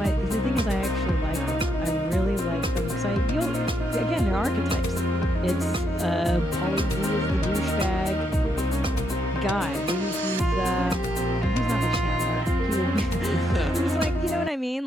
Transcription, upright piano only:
X:1
M:4/4
L:1/16
Q:1/4=116
K:Cphr
V:1 name="Upright piano"
E B, C D C B, C2 C E D E F E E2 | F B, C D C B, C2 C E D E F E E2 | F B, C D C B, C2 C E D E F E E2 | E B, C D C B, C2 D E D E F E E2 |
E B, C D C B, C2 C E D E F E E2 | F B, C D C B, C2 C E D E F E E2 | F B, C D C B, C2 C E D E F E E2 |]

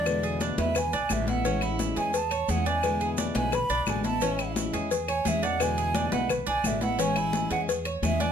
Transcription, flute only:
X:1
M:4/4
L:1/8
Q:1/4=173
K:A
V:1 name="Flute"
d2 z e g2 e f- | f2 z g a2 f g- | g2 z g b2 g a- | a2 z3 g e f |
g3 f z g e f | g3 f z2 e g |]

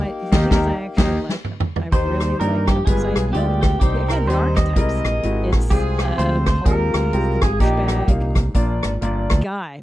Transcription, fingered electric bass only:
X:1
M:4/4
L:1/8
Q:"Swing" 1/4=127
K:Eb
V:1 name="Fingered electric bass" clef=bass
z E,, E,, z E,, z3 | E,,2 G,,2 G,,, =B,,, D,,2 | C,,2 E,,2 C,, B,,, ^G,,, B,,, | C,,2 D,,2 E,, D,, C,, A,,, |
B,,,2 C,,2 B,,, A,,, G,,, D,, |]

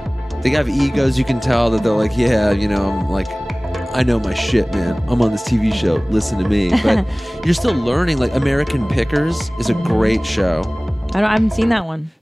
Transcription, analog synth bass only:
X:1
M:4/4
L:1/16
Q:"Swing 16ths" 1/4=122
K:Dm
V:1 name="Analog synth bass" clef=bass
z2 D,, D,,2 D,,, D,, D,,2 z2 D,, z4 | z2 D,, D,,2 D,,, D,, D,,2 D,, z D,,, z F,,2 D,,, | z2 D,, D,,2 D,,, D,, D,,2 z4 z D,, F,, | z2 D,, D,,2 D,,, D,, D,,2 D,, z D,,, z F,,2 D,,, |
z2 D,, D,,2 D,,, D,, D,,2 z2 D,, z4 | z2 D,, D,,2 D,,, D,, D,,2 D,, z D,,, z F,,2 D,,, |]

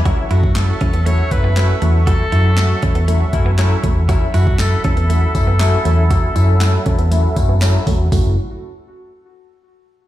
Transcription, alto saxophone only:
X:1
M:4/4
L:1/8
Q:1/4=119
K:F#m
V:1 name="Alto saxophone"
z F A2 c B2 z | A4 z4 | z F A A4- A- | A6 z2 |
F z6 z |]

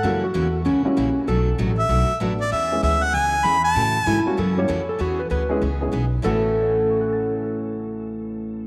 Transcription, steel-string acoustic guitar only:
X:1
M:4/4
L:1/8
Q:"Swing" 1/4=194
K:A
V:1 name="Steel-string acoustic guitar"
[C,E,^A,CF] z [C,E,A,CF] z [C,E,A,CF] z [C,E,A,CF] z | [B,,F,A,DF] z [B,,F,A,DF] z [B,,F,A,DF] z [B,,F,A,DF] z | [E,B,CG] z [E,B,CG] z [E,B,CG] z [E,B,CG] z | [C,E,A,CF] z [C,E,A,CF] z [C,E,^A,CF] z [C,E,A,CF] z |
[E,B,CG] z [E,B,CG] z [E,B,CG] z [E,B,CG] z | [A,,C,E,A,CF]8- | [A,,C,E,A,CF]8 |]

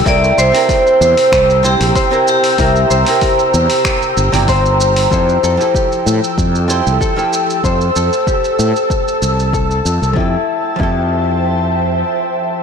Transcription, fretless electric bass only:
X:1
M:4/4
L:1/16
Q:1/4=95
K:F
V:1 name="Fretless electric bass" clef=bass
C,,2 C,, z3 E,, z C,,3 B,,, z4 | C,,2 C,, z3 E,, z3 G,,, G,,,4- G,,, | F,,2 F,, z3 A,, z F,,3 C,, z4 | F,,2 F,, z3 A,, z3 C,,4 F,, C,, |
F,, z3 F,,8 z4 |]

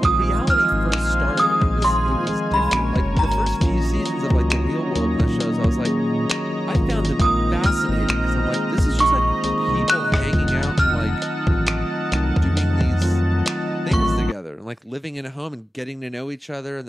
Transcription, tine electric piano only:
X:1
M:4/4
L:1/16
Q:"Swing 16ths" 1/4=67
K:Fphr
V:1 name="Tine electric piano"
[E,F,A,CF]2 z [E,F,A,CE]2 z [E,F,A,CA]3 z [E,F,A,CA]2 [=D,A,B,^C^F]3 z | [E,G,B,DF]2 z [E,G,B,DF]2 z [E,G,B,DE]3 z [E,G,B,DA]3 z [E,G,B,DF] z | [E,A,B,CF]2 z [E,A,B,CE]2 z [E,A,B,CA]3 z [E,A,B,CA]4 [E,G,=A,CF]2- | [E,G,=A,CF]2 z [E,G,A,CF]2 z [E,G,A,CE]3 z [E,G,A,CF]3 z [E,G,A,CF] z |]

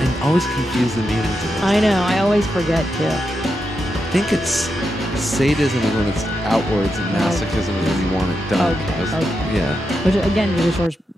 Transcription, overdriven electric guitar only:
X:1
M:4/4
L:1/8
Q:1/4=177
K:Amix
V:1 name="Overdriven electric guitar" clef=bass
[=C,G,=C]4 [D,,A,,D,]3 [E,,B,,E,]- | [E,,B,,E,]4 [A,,E,A,]4 | [=C,G,=C]4 [D,,A,,D,]3 [E,,B,,E,]- | [E,,B,,E,]4 [A,,E,A,]4 |
[G,,D,G,] [G,,D,G,] [G,,D,G,] [G,,D,G,] [A,,E,A,] [A,,E,A,] [A,,E,A,] [A,,E,A,] | [D,,A,,D,] [D,,A,,D,] [D,,A,,D,] [D,,A,,D,] [=F,,=C,=F,] [F,,C,F,] [F,,C,F,] [F,,C,F,] | [G,,D,G,] [G,,D,G,] [G,,D,G,] [G,,D,G,] [A,,E,A,] [A,,E,A,] [A,,E,A,] [A,,E,A,] | [D,,A,,D,] [D,,A,,D,] [D,,A,,D,] [D,,A,,D,] [=F,,=C,=F,] [F,,C,F,] [F,,C,F,] [F,,C,F,] |]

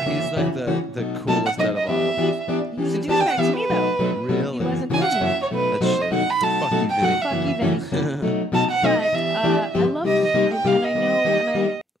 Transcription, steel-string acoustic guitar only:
X:1
M:3/4
L:1/8
Q:"Swing" 1/4=198
K:Em
V:1 name="Steel-string acoustic guitar"
[F,,^C,E,^A,^CF] z [F,,C,E,A,CF] z [F,,C,E,A,CF] z | [B,,F,A,^DF] z [B,,F,A,DF] z [B,,F,A,DF] z | [E,B,DG] z [E,B,DG] z [E,B,DG] z | [E,B,DG] z [E,B,DG] z [E,B,DG] z |
[B,,F,A,^DF] z [B,,F,A,DF] z [B,,F,A,DF] z | [F,,^C,E,^A,^CF] z [F,,C,E,A,CF] z [F,,C,E,A,CF] z | [B,,F,A,^DF] z [B,,F,A,DF] z [B,,F,A,DF] z | [B,,F,A,^DF] z [B,,F,A,DF] z [B,,F,A,DF] z |
[F,,^C,E,^A,^CF] z [F,,C,E,A,CF] z [F,,C,E,A,CF] z | [B,,F,A,^DF] z [B,,F,A,DF] z [B,,F,A,DF] z | [E,B,DG] z [E,B,DG] z [G,,D,=F,B,DG] z | [K:Cm] [C,G,B,EG] z [C,G,B,EG] z [C,G,B,EG] z |
[E,G,B,DG] z [E,G,B,DG] z [E,G,B,DG] z |]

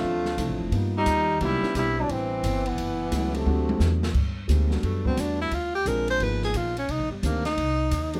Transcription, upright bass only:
X:1
M:4/4
L:1/8
Q:"Swing" 1/4=175
K:Dmix
V:1 name="Upright bass" clef=bass
D,,2 (3C,, A,,, =F,,, G,,2 ^D,,2 | C,, z B,,,2 A,,,2 G,,,2 | F,,,2 ^C,,2 D,,2 E,,2 | [K:Clyd] G,,2 D,,2 F,,2 E,,2 |
D,,2 _B,,,2 _A,,,2 B,,,2 | (3C,, _B,,, G,,, D,,2 C,,2 _E,,2 |]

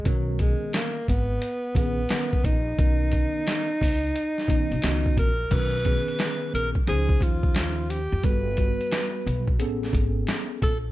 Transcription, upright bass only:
X:1
M:4/4
L:1/16
Q:"Swing 16ths" 1/4=88
K:B
V:1 name="Upright bass" clef=bass
B,,,3 z3 G,,,2 z2 A,,,2 z2 A,,,2 | B,,,3 z3 C,,2 z2 A,,, B,,, C,,2 A,,,2 | [K:C#dor] B,,,3 z3 A,,,2 C,,2 D,,4- D,, ^E,, | =G,,,3 z3 B,,,2 =A,,,2 ^G,,,2 z2 ^A,,,2 |]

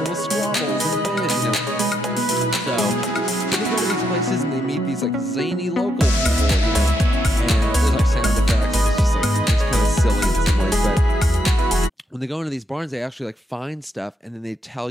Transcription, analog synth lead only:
X:1
M:4/4
L:1/8
Q:1/4=121
K:G#m
V:1 name="Analog synth lead"
c2 d6 | B3 G3 F2 | z8 | e3 e3 c2- |
c2 d6 | B3 G3 F2 |]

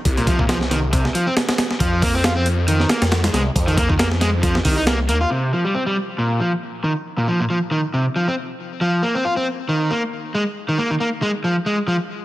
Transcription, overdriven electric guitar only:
X:1
M:4/4
L:1/16
Q:"Swing 16ths" 1/4=137
K:Cm
V:1 name="Overdriven electric guitar" clef=bass
z B,, F, B,, F, z E, z C, z F, C z4 | F,2 B, C F C z2 E,2 B, z3 A, z | z E, B, E, B, z A, z F, z E, E B, z B, F | C,2 F, G, C G, z2 B,,2 F, z3 E, z |
z B,, F, B,, F, z E, z C, z F, C z4 | F,2 B, C F C z2 E,2 B, z3 A, z | z E, B, E, B, z A, z F, z A, z F, z3 |]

